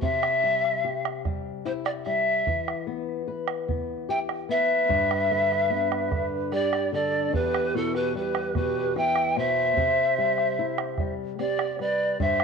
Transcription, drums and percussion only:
0.02 bombo low
0.23 bombo rim
0.65 bombo rim
1.05 bombo rim
1.25 bombo rim, bombo low
1.66 bombo rim
1.86 bombo rim
2.06 bombo rim
2.47 bombo low
2.68 bombo rim
3.48 bombo rim
3.69 bombo low
4.29 bombo rim
4.90 bombo low
5.11 bombo rim
5.52 bombo rim
5.92 bombo rim
6.12 bombo rim, bombo low
6.52 bombo rim
6.73 bombo rim
6.94 bombo rim
7.34 bombo low
7.54 bombo rim
7.95 bombo rim
8.35 bombo rim
8.55 bombo rim, bombo low
8.96 bombo rim
9.16 bombo rim
9.36 bombo rim
9.77 bombo low
10.38 bombo rim
10.78 bombo rim
10.98 bombo rim, bombo low
11.39 bombo rim
11.59 bombo rim
11.79 bombo rim
12.20 bombo low
12.40 bombo rim

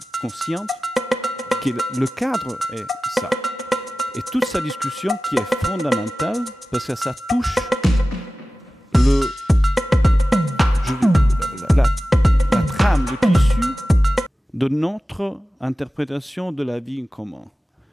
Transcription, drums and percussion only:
0.01 shaker
0.14 high agogo, shaker
0.29 shaker
0.41 high agogo, shaker
0.57 shaker
0.69 low woodblock, shaker
0.83 high agogo, shaker
0.96 cross-stick, shaker
1.12 cross-stick, shaker
1.24 high agogo, shaker
1.39 shaker
1.51 cross-stick, high agogo, shaker
1.67 shaker
1.79 high agogo, shaker
1.94 shaker
2.06 shaker
2.21 shaker
2.34 high agogo, shaker
2.49 shaker
2.61 high agogo, shaker
2.77 shaker
2.89 low woodblock, shaker
3.04 high agogo, shaker
3.17 cross-stick, shaker
3.32 cross-stick, shaker
3.44 high agogo, shaker
3.59 shaker
3.72 cross-stick, high agogo, shaker
3.87 shaker
3.99 high agogo, shaker
4.14 shaker
4.27 shaker
4.42 cross-stick, shaker
4.54 high agogo, shaker
4.70 shaker
4.82 high agogo, shaker
4.97 shaker
5.09 low woodblock, shaker
5.24 high agogo, shaker
5.37 cross-stick, shaker
5.52 cross-stick, shaker
5.64 high agogo, shaker
5.79 shaker
5.92 cross-stick, high agogo, shaker
6.07 shaker
6.19 high agogo, shaker
6.34 shaker
6.46 shaker
6.62 shaker
6.74 high agogo, shaker
6.89 shaker
7.02 high agogo, shaker
7.17 shaker
7.29 low woodblock, shaker
7.44 high agogo, shaker
7.57 cross-stick, shaker
7.72 cross-stick, shaker
7.84 kick, snare
8.95 kick, crash, high agogo, shaker
9.10 shaker
9.22 high agogo, shaker
9.37 shaker
9.50 kick, shaker
9.64 high agogo, shaker
9.77 cross-stick, shaker
9.92 kick, cross-stick, shaker
10.05 kick, high agogo, shaker
10.20 shaker
10.32 cross-stick, mid tom, high agogo, shaker
10.47 shaker
10.60 kick, clap, high agogo, shaker
10.75 shaker
10.87 shaker
11.02 mid tom, shaker
11.15 kick, high agogo, shaker
11.30 shaker
11.42 high agogo, shaker
11.58 shaker
11.70 kick, shaker
11.84 high agogo, shaker
11.97 shaker
12.12 kick, cross-stick, shaker
12.25 kick, high agogo, shaker
12.40 shaker
12.52 cross-stick, mid tom, high agogo, shaker
12.67 shaker
12.80 kick, clap, high agogo, shaker
12.95 shaker
13.07 shaker
13.22 cross-stick, mid tom, shaker
13.35 kick, high agogo, shaker
13.50 shaker
13.62 high agogo, shaker
13.78 shaker
13.90 kick, shaker
14.04 high agogo, shaker
14.17 cross-stick, shaker

